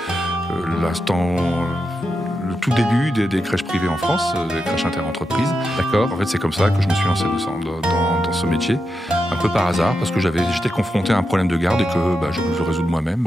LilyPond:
<<
  \new Staff \with { instrumentName = "Bouzouki" } { \time 4/4 \key f \minor \tempo 4 = 93 g'2 f'4. r8 | \key bes \minor aes'4. ges'8 f'8 f'16 ees'16 des'8. r16 | e'8 g'4. a'8 g'4 r8 | bes'2 f'8 f'16 ees'16 c'8. r16 |
f'2 des'4 bes'8. r16 | }
  \new Staff \with { instrumentName = "Nylon-string guitar" } { \time 4/4 \key f \minor f,4 <f g aes>4 c4 <f g aes>4 | \key bes \minor bes,4 <aes bes des'>4 f,4 <aes bes des'>4 | c4 <bes c' e'>4 g,4 <bes c' e'>4 | f,4 <bes c' f'>4 f,4 <f a c'>4 |
bes,4 <bes c' des'>4 f,4 <bes c' des'>4 | }
>>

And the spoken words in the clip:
l'instant, euh, le tout début des, des crèches privées en France, euh, des crèches interentreprises. D'accord. En fait, c'est comme ça que je me suis lancé dans, dans, dans ce métier, un peu par hasard, parce que j'avais, j'étais confronté à un problème de garde et que bah, je voulais le résoudre moi-même.